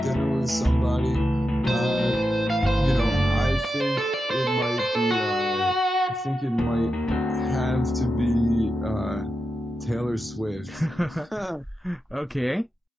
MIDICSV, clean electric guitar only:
0, 0, Header, 1, 2, 480
1, 0, Start_track
1, 0, Tempo, 494641
1, 1106, Time_signature, 4, 2, 24, 8
1, 12591, End_track
2, 0, Start_track
2, 0, Title_t, "Clean electric guitar"
2, 0, Program_c, 0, 27
2, 0, Note_on_c, 0, 45, 68
2, 0, Note_on_c, 0, 54, 77
2, 128, Note_off_c, 0, 45, 0
2, 134, Note_off_c, 0, 54, 0
2, 139, Note_on_c, 0, 45, 86
2, 146, Note_on_c, 0, 52, 101
2, 435, Note_off_c, 0, 45, 0
2, 439, Note_off_c, 0, 52, 0
2, 472, Note_on_c, 0, 45, 77
2, 474, Note_on_c, 0, 52, 74
2, 611, Note_off_c, 0, 45, 0
2, 612, Note_off_c, 0, 52, 0
2, 628, Note_on_c, 0, 45, 79
2, 632, Note_on_c, 0, 52, 93
2, 920, Note_off_c, 0, 45, 0
2, 922, Note_off_c, 0, 52, 0
2, 956, Note_on_c, 0, 45, 65
2, 961, Note_on_c, 0, 52, 74
2, 1093, Note_off_c, 0, 45, 0
2, 1096, Note_off_c, 0, 52, 0
2, 1111, Note_on_c, 0, 45, 81
2, 1118, Note_on_c, 0, 52, 95
2, 1402, Note_off_c, 0, 45, 0
2, 1405, Note_off_c, 0, 52, 0
2, 1441, Note_on_c, 0, 45, 73
2, 1443, Note_on_c, 0, 52, 79
2, 1576, Note_off_c, 0, 45, 0
2, 1577, Note_off_c, 0, 52, 0
2, 1587, Note_on_c, 0, 45, 83
2, 1593, Note_on_c, 0, 54, 96
2, 1880, Note_off_c, 0, 45, 0
2, 1883, Note_off_c, 0, 54, 0
2, 1918, Note_on_c, 0, 45, 74
2, 1921, Note_on_c, 0, 54, 70
2, 2055, Note_off_c, 0, 45, 0
2, 2057, Note_off_c, 0, 54, 0
2, 2066, Note_on_c, 0, 45, 95
2, 2071, Note_on_c, 0, 52, 102
2, 2360, Note_off_c, 0, 45, 0
2, 2362, Note_off_c, 0, 52, 0
2, 2393, Note_on_c, 0, 45, 70
2, 2395, Note_on_c, 0, 52, 82
2, 2533, Note_off_c, 0, 45, 0
2, 2533, Note_off_c, 0, 52, 0
2, 2550, Note_on_c, 0, 45, 83
2, 2556, Note_on_c, 0, 52, 101
2, 2842, Note_off_c, 0, 45, 0
2, 2845, Note_off_c, 0, 52, 0
2, 2866, Note_on_c, 0, 45, 74
2, 2875, Note_on_c, 0, 52, 83
2, 3005, Note_off_c, 0, 45, 0
2, 3009, Note_on_c, 0, 50, 85
2, 3013, Note_off_c, 0, 52, 0
2, 3017, Note_on_c, 0, 57, 85
2, 3311, Note_off_c, 0, 50, 0
2, 3316, Note_off_c, 0, 57, 0
2, 6390, Note_on_c, 0, 51, 93
2, 6390, Note_on_c, 0, 58, 96
2, 6681, Note_off_c, 0, 51, 0
2, 6681, Note_off_c, 0, 58, 0
2, 6726, Note_on_c, 0, 51, 79
2, 6728, Note_on_c, 0, 58, 84
2, 6858, Note_off_c, 0, 51, 0
2, 6859, Note_off_c, 0, 58, 0
2, 6869, Note_on_c, 0, 50, 88
2, 6879, Note_on_c, 0, 57, 99
2, 6897, Note_on_c, 0, 60, 113
2, 6907, Note_on_c, 0, 66, 107
2, 10832, Note_off_c, 0, 50, 0
2, 10842, Note_off_c, 0, 57, 0
2, 10859, Note_off_c, 0, 60, 0
2, 10870, Note_off_c, 0, 66, 0
2, 12591, End_track
0, 0, End_of_file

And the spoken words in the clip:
dinner with somebody, uh, you know, I think it might be, uh, I think it might have to be, uh, Taylor Swift. okay.